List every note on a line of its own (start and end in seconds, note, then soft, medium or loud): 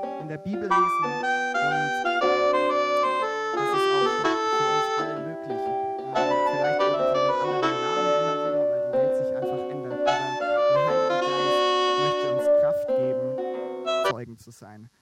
0.00 0.17 A2 medium
0.00 1.03 G3 medium
0.00 0.19 C#4 medium
0.00 0.19 G4 medium
0.20 0.67 G2 medium
0.53 2.02 F4 medium
0.69 1.16 G2 medium
0.69 0.79 G5 medium
0.69 0.79 B5 medium
0.69 1.06 D6 medium
1.04 2.18 B3 medium
1.04 1.21 A5 medium
1.20 1.67 G2 medium
1.20 1.53 G5 medium
1.54 2.18 G4 medium
1.54 1.75 F5 medium
1.70 2.16 G2 medium
1.70 2.03 G5 medium
2.04 2.18 F4 medium
2.04 2.20 F5 medium
2.21 2.66 D2 medium
2.21 5.16 D3 medium
2.21 3.02 C4 medium
2.21 2.53 D4 medium
2.21 3.18 F#4 medium
2.21 2.51 D5 medium
2.53 3.17 D4 medium
2.53 2.72 C5 medium
2.71 3.16 D2 medium
2.71 3.06 D5 medium
3.04 3.18 C4 medium
3.04 3.25 C5 medium
3.20 3.65 G2 medium
3.20 3.52 A4 medium
3.53 4.16 F4 medium
3.53 3.76 G#4 medium
3.69 4.14 G2 medium
3.74 4.08 G4 loud
4.01 4.15 B3 medium
4.06 4.20 A4 medium
4.19 4.64 A2 medium
4.24 4.32 E4 medium
4.24 4.33 F#4 medium
4.24 5.16 A4 loud
4.52 5.49 G4 medium
4.67 5.12 A2 medium
4.99 6.12 E4 medium
5.16 5.62 A2 medium
5.50 5.97 G4 medium
5.66 6.11 A2 medium
5.98 6.12 G4 medium
6.15 6.60 D2 medium
6.15 10.09 D3 medium
6.15 6.99 C4 medium
6.15 6.48 D4 medium
6.15 7.47 F#4 medium
6.15 6.24 E5 medium
6.15 6.23 F#5 medium
6.15 6.35 A5 medium
6.33 6.50 B5 medium
6.48 7.96 D4 soft
6.48 6.63 A5 medium
6.64 7.10 D2 medium
6.64 6.79 F#5 medium
6.79 6.88 G4 medium
6.79 6.88 B4 medium
6.79 6.98 D5 medium
6.96 8.15 C4 medium
6.96 7.12 E5 medium
7.14 7.59 D2 medium
7.14 7.32 D5 medium
7.30 7.47 B4 medium
7.46 7.61 F#4 medium
7.46 8.96 F#4 medium
7.62 8.09 D2 medium
7.62 7.71 E4 medium
7.62 7.70 F#4 medium
7.62 8.57 A4 medium
7.96 8.44 D4 medium
8.12 8.57 D2 medium
8.45 9.90 D4 medium
8.61 9.06 D2 medium
8.93 10.11 C4 medium
9.09 9.55 D2 medium
9.42 10.92 F#4 medium
9.57 10.04 D2 medium
9.90 10.40 D4 medium
10.07 10.54 D2 medium
10.07 10.14 E5 medium
10.07 10.16 F#5 medium
10.07 10.39 A5 loud
10.40 11.37 D4 medium
10.40 10.60 F5 medium
10.57 11.03 D2 medium
10.57 10.77 D5 medium
10.76 10.91 C5 medium
10.89 12.03 C4 medium
10.89 11.06 A4 medium
11.05 11.52 D2 medium
11.09 11.21 F4 medium
11.22 12.66 F#4 loud
11.38 11.87 D4 medium
11.55 12.01 D2 medium
11.88 12.38 D4 medium
12.05 12.51 D2 medium
12.39 14.11 D4 medium
12.54 13.00 D2 medium
12.88 14.01 C4 medium
13.03 13.49 D2 medium
13.38 14.01 F#4 medium
13.54 13.86 E2 medium
13.87 14.03 F#2 medium
13.87 14.02 E5 medium
14.04 14.11 G2 medium
14.04 14.11 G4 medium
14.04 14.11 B4 medium
14.04 14.11 D5 medium